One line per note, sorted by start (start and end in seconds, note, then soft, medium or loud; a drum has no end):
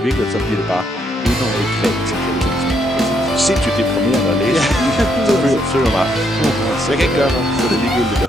0.00 0.64 G4 medium
0.11 0.38 G2 medium
0.11 0.39 G3 medium
0.11 0.39 D4 medium
0.11 0.39 G4 medium
0.11 kick loud
0.11 open hi-hat medium
0.40 0.67 A1 medium
0.40 0.68 A2 medium
0.40 0.68 E3 medium
0.40 0.68 A3 loud
0.40 kick medium
0.40 open hi-hat soft
0.68 0.96 D3 medium
0.68 0.97 A3 medium
0.68 0.97 D4 loud
0.97 1.25 C3 medium
0.97 1.25 G3 medium
0.97 1.25 C4 medium
1.26 1.53 A1 medium
1.26 2.11 A2 medium
1.26 2.11 E3 loud
1.26 2.12 A3 loud
1.26 1.54 C5 loud
1.26 kick loud
1.26 crash loud
1.55 1.83 A1 medium
1.55 2.08 A4 medium
1.55 open hi-hat medium
1.84 2.11 G1 medium
1.84 snare loud
1.84 open hi-hat medium
2.11 2.40 F1 medium
2.11 2.96 F2 medium
2.11 2.97 C3 medium
2.11 2.98 F3 loud
2.11 open hi-hat medium
2.41 2.68 F1 medium
2.41 2.71 A4 medium
2.41 kick loud
2.41 open hi-hat medium
2.70 2.97 F1 loud
2.70 3.27 E5 medium
2.70 kick medium
2.70 open hi-hat medium
2.98 3.27 D2 loud
2.98 3.54 F2 medium
2.98 3.55 C3 medium
2.98 3.55 F3 medium
2.98 snare loud
2.98 open hi-hat medium
3.27 3.55 F1 medium
3.27 4.14 D5 loud
3.27 open hi-hat medium
3.55 3.84 G1 medium
3.55 4.40 G2 medium
3.55 4.41 D3 loud
3.55 4.41 G3 loud
3.55 kick loud
3.55 open hi-hat medium
3.85 4.13 G1 medium
3.85 open hi-hat medium
4.13 4.42 G1 medium
4.13 4.68 D5 medium
4.13 snare loud
4.13 open hi-hat medium
4.42 4.70 D2 medium
4.42 4.70 G2 medium
4.42 4.70 D3 medium
4.42 4.69 G3 medium
4.42 open hi-hat medium
4.71 4.98 F1 medium
4.71 5.56 F2 medium
4.71 5.56 C3 medium
4.71 5.56 F3 loud
4.71 5.55 E5 medium
4.71 kick loud
4.71 open hi-hat medium
5.00 5.27 F1 loud
5.00 kick medium
5.00 open hi-hat medium
5.29 5.56 F1 loud
5.29 snare loud
5.29 open hi-hat medium
5.57 5.84 F1 loud
5.57 5.85 F2 medium
5.57 5.85 C3 medium
5.57 5.84 F3 medium
5.57 open hi-hat medium
5.85 6.13 A1 loud
5.85 6.70 A2 loud
5.85 6.71 E3 loud
5.85 6.71 A3 loud
5.85 6.13 E5 loud
5.85 kick loud
5.85 open hi-hat medium
6.14 6.42 A1 medium
6.14 6.69 C5 medium
6.14 open hi-hat medium
6.43 6.71 G1 medium
6.43 snare loud
6.43 open hi-hat medium
6.71 7.00 F1 medium
6.71 7.56 F2 medium
6.71 7.57 C3 medium
6.71 7.58 F3 medium
6.71 open hi-hat medium
7.00 7.28 F1 medium
7.00 7.30 C5 loud
7.00 kick loud
7.00 open hi-hat medium
7.29 7.57 F1 medium
7.29 7.86 A5 loud
7.29 kick medium
7.29 open hi-hat medium
7.58 7.85 D2 medium
7.58 8.14 F2 medium
7.58 8.15 C3 medium
7.58 8.16 F3 medium
7.58 snare loud
7.58 open hi-hat medium
7.86 8.14 F#1 medium
7.86 8.26 G5 loud
7.86 open hi-hat medium
8.15 8.26 G1 loud
8.15 8.26 G2 loud
8.15 8.26 D3 loud
8.15 8.26 G3 loud
8.15 kick loud
8.15 open hi-hat medium